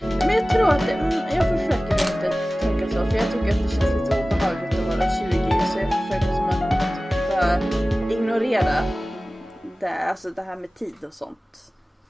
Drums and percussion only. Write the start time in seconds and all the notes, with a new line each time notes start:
0.11 closed hi-hat
0.21 closed hi-hat, cowbell
0.51 kick, closed hi-hat, tambourine
0.71 kick, closed hi-hat
0.80 snare, clap, closed hi-hat, tambourine, cowbell
1.11 closed hi-hat, tambourine
1.31 closed hi-hat
1.41 kick, closed hi-hat, tambourine, cowbell
1.71 kick, closed hi-hat, tambourine
1.91 kick, snare, closed hi-hat
2.01 snare, clap, closed hi-hat, tambourine, cowbell
2.31 open hi-hat, tambourine
2.50 closed hi-hat
2.61 closed hi-hat, cowbell
2.91 closed hi-hat, tambourine
3.10 kick, closed hi-hat
3.20 snare, clap, closed hi-hat, tambourine, cowbell
3.51 kick, closed hi-hat, tambourine
3.71 closed hi-hat
3.81 kick, closed hi-hat, tambourine, cowbell
4.11 kick, closed hi-hat, tambourine
4.31 kick, snare, closed hi-hat
4.41 snare, clap, closed hi-hat, tambourine, cowbell
4.71 kick, open hi-hat, tambourine
4.91 closed hi-hat
5.01 closed hi-hat, cowbell
5.31 kick, closed hi-hat, tambourine
5.51 kick, closed hi-hat
5.60 snare, clap, closed hi-hat, tambourine, cowbell
5.91 closed hi-hat, tambourine
6.11 closed hi-hat
6.21 kick, closed hi-hat, tambourine, cowbell
6.51 kick, closed hi-hat, tambourine
6.71 kick, snare, closed hi-hat
6.81 snare, clap, closed hi-hat, tambourine, cowbell
7.11 kick, open hi-hat, tambourine
7.31 closed hi-hat
7.41 closed hi-hat, cowbell
7.61 snare
7.72 closed hi-hat, tambourine
7.91 kick, closed hi-hat
8.60 kick, crash, cowbell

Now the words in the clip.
Men jag tror att det, mm, jag försöker att inte tänka så för jag tycker att det känns lite obehagligt att vara 20 så jag försöker som att bara ignorera det, alltså det här med tid och sånt.